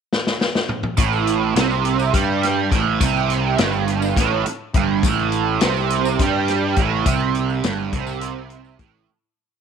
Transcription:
0.13 snare medium
0.27 snare medium
0.41 snare medium
0.55 snare medium
0.69 mid tom medium
0.83 mid tom loud
0.97 1.52 A1 medium
0.97 1.55 A2 loud
0.97 kick loud
0.97 closed hi-hat medium
0.97 tambourine loud
1.13 tambourine soft
1.27 closed hi-hat medium
1.27 tambourine soft
1.56 2.10 C2 medium
1.56 2.13 C3 loud
1.56 snare loud
1.56 closed hi-hat loud
1.71 tambourine soft
1.85 closed hi-hat medium
1.99 tambourine medium
2.13 2.68 G2 loud
2.13 2.70 G3 loud
2.13 kick loud
2.13 closed hi-hat loud
2.43 snare soft
2.43 closed hi-hat medium
2.43 tambourine soft
2.70 2.99 A1 medium
2.70 3.00 A2 loud
2.70 kick loud
2.70 snare soft
2.70 closed hi-hat medium
2.70 tambourine soft
3.00 3.55 C2 medium
3.00 3.58 C3 medium
3.00 kick loud
3.00 closed hi-hat medium
3.00 tambourine loud
3.16 tambourine soft
3.30 closed hi-hat medium
3.30 tambourine soft
3.58 4.13 G1 medium
3.58 4.16 G2 loud
3.58 snare loud
3.58 closed hi-hat loud
3.73 tambourine soft
3.88 closed hi-hat medium
4.02 tambourine medium
4.17 4.44 A1 loud
4.17 4.45 A2 loud
4.17 kick medium
4.17 snare soft
4.17 closed hi-hat medium
4.46 muted picked electric bass stroke soft
4.46 muted overdriven electric guitar stroke medium
4.46 closed hi-hat medium
4.46 tambourine soft
4.74 5.01 G1 loud
4.74 5.03 G2 loud
4.74 kick loud
4.74 closed hi-hat medium
4.74 tambourine soft
5.03 5.58 A1 medium
5.03 5.61 A2 loud
5.03 kick loud
5.03 closed hi-hat medium
5.03 tambourine loud
5.19 tambourine soft
5.32 closed hi-hat medium
5.32 tambourine soft
5.61 6.16 C2 loud
5.61 6.19 C3 loud
5.61 snare loud
5.61 closed hi-hat medium
5.77 tambourine soft
5.90 closed hi-hat medium
6.05 tambourine medium
6.19 6.73 G2 loud
6.19 6.77 G3 loud
6.19 kick medium
6.19 snare soft
6.19 closed hi-hat medium
6.48 snare soft
6.48 closed hi-hat medium
6.48 tambourine soft
6.76 7.04 A1 medium
6.76 7.06 A2 loud
6.76 kick loud
6.76 closed hi-hat medium
6.76 tambourine soft
7.06 7.60 C2 medium
7.06 7.64 C3 loud
7.06 kick loud
7.06 closed hi-hat loud
7.06 tambourine medium
7.20 tambourine soft
7.35 closed hi-hat medium
7.50 tambourine soft
7.64 7.91 G1 loud
7.64 7.93 G2 loud
7.64 snare loud
7.64 closed hi-hat loud
7.93 8.76 C2 medium
7.93 8.79 C3 loud
7.93 kick loud
7.93 closed hi-hat medium
8.07 tambourine medium
8.21 closed hi-hat loud
8.50 closed hi-hat medium
8.65 tambourine soft
8.79 9.06 A1 medium
8.79 9.08 A2 loud
8.79 kick loud
8.79 closed hi-hat medium

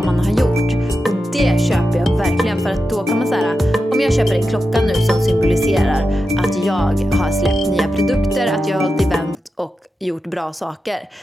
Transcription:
0.00 0.45 D#3 medium
0.00 1.05 F3 medium
0.00 0.71 A#3 medium
0.00 0.38 G4 medium
0.00 0.21 G4 medium
0.04 0.27 A#1 medium
0.04 0.45 D#4 medium
0.23 cabasa medium
0.38 0.79 A#1 loud
0.38 1.71 A#2 medium
0.38 2.06 A4 medium
0.38 kick loud
0.38 cabasa medium
0.56 0.65 D4 medium
0.56 cabasa soft
0.72 3.15 A#3 medium
0.90 1.00 D2 medium
0.90 1.04 G4 medium
0.90 cabasa medium
1.05 2.39 F3 medium
1.05 cross-stick medium
1.05 cabasa medium
1.24 cabasa soft
1.38 2.14 A#1 medium
1.38 1.49 D4 medium
1.38 2.73 D4 medium
1.58 cabasa medium
1.71 3.07 A#2 medium
1.71 1.90 G4 medium
1.71 kick medium
1.71 cabasa medium
1.92 cabasa soft
2.06 3.08 A4 medium
2.06 kick loud
2.06 claves medium
2.24 2.65 F2 medium
2.24 2.33 D4 medium
2.24 cabasa medium
2.39 3.74 F3 medium
2.39 cross-stick loud
2.39 cabasa medium
2.58 2.73 G4 medium
2.58 cabasa soft
2.74 2.86 F1 medium
2.74 3.41 D4 medium
2.92 cabasa medium
3.07 4.41 A2 medium
3.07 3.18 D4 medium
3.07 4.75 A4 medium
3.07 cabasa medium
3.26 cabasa soft
3.41 6.10 D4 medium
3.41 3.59 G4 medium
3.60 3.69 A1 medium
3.60 kick loud
3.60 cabasa medium
3.74 5.08 A3 medium
3.74 cross-stick loud
3.74 cabasa medium
3.93 4.02 D4 medium
3.93 cabasa soft
4.08 4.77 A1 medium
4.08 5.42 F4 medium
4.08 kick medium
4.27 4.41 G4 medium
4.27 cabasa medium
4.27 claves medium
4.42 5.76 A2 medium
4.42 cabasa medium
4.61 cabasa soft
4.75 4.88 F2 medium
4.75 4.95 G4 medium
4.75 4.94 A4 medium
4.75 kick loud
4.94 5.28 A1 loud
4.94 5.77 A4 medium
4.94 cabasa medium
4.94 claves medium
4.96 claves soft
4.99 claves soft
5.01 claves soft
5.03 claves soft
5.05 claves soft
5.07 5.84 A3 medium
5.07 5.20 G5 medium
5.07 cross-stick loud
5.07 cabasa medium
5.07 claves soft
5.28 5.38 G1 medium
5.28 cabasa soft
5.28 claves medium
5.43 5.55 A1 loud
5.43 5.61 D4 medium
5.43 5.84 F4 medium
5.62 5.72 G1 loud
5.62 5.76 D4 medium
5.62 cabasa medium
5.77 6.18 G1 medium
5.77 7.10 G2 medium
5.77 5.95 G4 medium
5.77 7.45 G4 medium
5.77 kick loud
5.77 cabasa medium
5.96 cabasa soft
6.11 8.80 A#3 medium
6.29 6.39 A#1 medium
6.29 6.38 D4 medium
6.29 cabasa medium
6.44 7.79 G3 medium
6.44 cross-stick medium
6.44 cabasa medium
6.63 6.77 G4 medium
6.63 cabasa soft
6.78 7.54 G1 medium
6.78 8.12 D4 medium
6.97 cabasa medium
7.12 8.54 G2 medium
7.12 7.23 D4 medium
7.12 kick medium
7.12 cabasa medium
7.31 cabasa soft
7.45 8.47 G4 medium
7.45 7.63 G4 medium
7.45 kick loud
7.45 claves soft
7.48 claves soft
7.51 claves soft
7.53 claves soft
7.56 claves soft
7.59 claves soft
7.61 8.04 D2 medium
7.61 cabasa medium
7.61 claves soft
7.79 9.13 G3 medium
7.79 cross-stick loud
7.79 cabasa medium
7.98 8.07 D4 medium
7.98 cabasa soft
8.13 8.25 F1 medium
8.13 8.54 D4 medium
8.31 8.46 G4 medium
8.31 cabasa medium
8.47 9.35 D#3 medium
8.47 9.35 G4 medium
8.47 cabasa medium
8.66 cabasa soft
8.80 9.35 A#3 medium
8.80 8.91 D4 medium
8.99 9.09 D#2 medium
8.99 kick loud
8.99 cabasa medium
9.14 9.35 F3 medium
9.14 9.32 G4 medium
9.14 cross-stick medium
9.14 cabasa medium

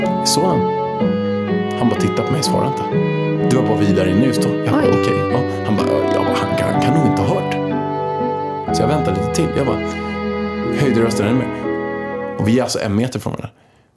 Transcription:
0.00 1.03 C#3 medium
0.00 0.33 A3 medium
0.00 0.97 A3 medium
0.00 0.97 C#4 medium
0.00 0.04 F#4 soft
0.00 0.18 F#4 medium
0.00 0.52 A4 medium
0.00 1.02 A4 medium
0.00 0.96 C#5 medium
0.00 0.95 C#5 medium
0.00 1.03 D#5 medium
0.00 1.03 E5 medium
0.04 0.13 F#3 medium
0.04 0.81 F#4 medium
0.28 0.42 A4 medium
0.52 0.60 F#3 medium
0.52 0.67 A4 medium
0.52 1.01 A4 medium
0.77 0.91 C#5 medium
1.00 2.88 G#2 medium
1.00 4.83 F#3 medium
1.00 1.10 F#3 medium
1.00 4.83 D#4 medium
1.00 1.50 G#4 medium
1.00 1.15 G#4 medium
1.00 2.88 B4 medium
1.00 4.82 B4 medium
1.25 1.39 B4 medium
1.48 1.57 F#3 medium
1.48 1.97 F#4 medium
1.48 2.25 G#4 medium
1.48 1.63 D#5 medium
1.73 1.87 D#5 medium
1.96 2.04 F#3 medium
1.96 2.43 F#4 medium
1.96 2.44 G#4 medium
1.96 2.11 G#4 medium
2.21 2.35 F#5 medium
2.43 2.53 F#3 medium
2.43 3.21 F#4 medium
2.43 2.92 A4 medium
2.91 3.68 D#3 medium
2.91 3.02 F#3 medium
2.91 3.38 G#4 medium
2.91 3.06 G#4 medium
2.91 3.38 B4 medium
3.16 3.30 B4 medium
3.38 3.49 F#3 medium
3.38 4.79 D#4 medium
3.38 4.16 G#4 medium
3.38 3.54 F#5 medium
3.63 3.78 F#5 medium
3.87 3.95 F#3 medium
3.87 4.64 F#4 medium
3.87 4.01 G#4 medium
4.11 4.25 B4 medium
4.34 4.44 F#3 medium
4.34 4.83 G#4 medium
4.34 4.49 B4 medium
4.58 4.73 D#5 medium
4.82 6.70 G2 medium
4.82 8.67 G3 medium
4.82 4.92 B3 medium
4.82 8.67 D4 medium
4.82 5.32 G4 medium
4.82 4.97 G4 medium
4.82 5.30 B4 medium
4.82 8.64 B4 medium
5.07 5.21 B4 medium
5.30 5.39 B3 medium
5.30 5.80 F#4 medium
5.30 6.07 B4 medium
5.30 5.45 D5 medium
5.55 5.69 D5 medium
5.78 5.87 B3 medium
5.78 6.76 E4 medium
5.78 5.92 G4 medium
5.78 6.55 G4 medium
6.02 6.24 E5 medium
6.02 6.16 F#5 medium
6.26 6.34 B3 medium
6.26 7.03 B4 medium
6.26 6.48 G5 medium
6.50 6.72 E5 loud
6.74 7.51 D3 medium
6.74 6.82 B3 medium
6.74 7.25 D4 medium
6.74 6.89 G4 medium
6.74 8.63 F#5 medium
6.98 7.13 B4 medium
7.21 7.30 B3 medium
7.21 7.99 B4 medium
7.21 7.72 B4 medium
7.21 7.37 F#5 medium
7.47 7.61 F#5 medium
7.70 7.78 B3 medium
7.70 8.48 G4 soft
7.70 7.85 G4 medium
7.70 8.67 A4 medium
7.95 8.09 B4 medium
8.19 8.27 B3 medium
8.19 8.67 B4 soft
8.19 8.34 B4 medium
8.43 8.58 D5 medium
8.67 10.59 E2 medium
8.67 12.58 E3 medium
8.67 12.58 G#3 medium
8.67 8.77 G#3 soft
8.67 8.82 E4 medium
8.67 12.08 G#4 medium
8.67 12.57 B4 medium
8.67 9.61 F#5 medium
8.92 9.06 G#4 soft
9.15 9.26 G#3 soft
9.15 9.94 B4 soft
9.15 9.31 B4 soft
9.40 9.55 B4 soft
9.64 11.16 G#3 medium
9.64 9.79 E4 medium
9.64 10.43 G#4 soft
9.64 11.59 E5 medium
9.89 10.04 E5 soft
10.14 10.93 B4 soft
10.63 11.42 B2 soft
10.63 10.78 E4 medium
10.88 11.03 G#4 soft
11.12 11.64 D#4 medium
11.12 11.91 B4 soft
11.12 11.28 E5 soft
11.37 11.52 E5 soft
11.63 12.58 C#4 medium
11.63 11.77 E4 medium
11.63 12.41 G#4 soft
11.87 12.02 G#4 soft
12.12 12.27 G#4 soft
12.12 12.58 B4 soft
12.37 12.51 B4 soft

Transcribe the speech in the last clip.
sonen? Han bara tittade på mig och svarade inte. Det var bara vi där inne just då. Jag bara, okej. ja. Han bara, jag bara han, kan- han kan nog inte ha hört. Så jag väntade lite till. Jag bara, höjde rösten ännu mer. Och vi är alltså en meter från varandra.